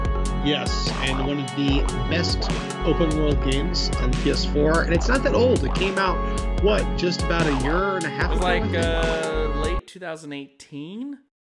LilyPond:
<<
  \new Staff \with { instrumentName = "Brass ensemble" } { \time 4/4 \key fis \minor \tempo 4 = 147 <a fis' gis' cis''>8 <a fis' gis' cis''>8 r8 <a fis' gis' cis''>8 r2 | r8 <a fis' gis' cis''>8 r8 <a fis' gis' cis''>2~ <a fis' gis' cis''>8~ | <a fis' gis' cis''>8 <a fis' gis' cis''>8 r8 <a fis' gis' cis''>8 r2 | r8 <a fis' gis' cis''>8 r8 <a fis' gis' cis''>2~ <a fis' gis' cis''>8~ |
<a fis' gis' cis''>8 <a fis' gis' cis''>8 r8 <a fis' gis' cis''>8 r2 | r8 <a fis' gis' cis''>8 r8 <a fis' gis' cis''>2~ <a fis' gis' cis''>8 | }
  \new Staff \with { instrumentName = "String section" } { \time 4/4 \key fis \minor << { fis'1~ | fis'1~ | fis'1 | gis'1~ |
gis'1~ | gis'1 | } \\ { <cis fis a>1~ | <cis fis a>1~ | <cis fis a>1~ | <cis fis a>1~ |
<cis fis a>1~ | <cis fis a>1 | } >> }
  \new Staff \with { instrumentName = "Wobble bass" } { \clef bass \time 4/4 \key fis \minor r2 fis,,8 fis,,8 r4 | fis,,8 r4 r16 fis,,8 r4. r16 | r1 | fis,,8 r4 r16 fis,,8 r4. r16 |
r2 fis,,8 fis,,8 r4 | fis,,8 r4 r16 fis,,8 r4. r16 | }
  \new Staff \with { instrumentName = "Wobble bass" } { \clef bass \time 4/4 \key fis \minor fis,,16 fis,,8. r2. | r8 fis,,8 fis,8. r4 fis,,4~ fis,,16~ | fis,,16 fis,,8. fis,,8 fis,,4 gis,,4. | r8 fis,,8 fis,8. r4 fis,,4~ fis,,16~ |
fis,,16 fis,,8. r2. | r8 fis,,8 fis,8. r4 fis,,4~ fis,,16 | }
  \new DrumStaff \with { instrumentName = "Drums" } \drummode { \time 4/4 bd16 ss16 hh8 r8 <hh bd>8 sn8 hh8 r8 hh8 | bd16 ss16 <hh ss>8 r8 <hh bd>8 sn8 <hh ss>8 r8 <hh bd>8 | bd16 ss16 hh8 r8 <hh bd>8 sn8 hh8 r8 hh8 | bd16 ss16 <hh ss>8 r8 <hh bd>8 sn8 <hh ss>8 r8 <hh bd>8 |
bd16 ss16 hh8 r8 <hh bd>8 sn8 hh8 r8 hh8 | bd16 ss16 <hh ss>8 r8 <hh bd>8 sn8 <hh ss>8 r8 <hh bd>8 | }
>>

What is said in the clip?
yes, and one of the best open world games on the PS4, and it's not that old. It came out what just about a year and a half It was ago. Like uh, late 2018.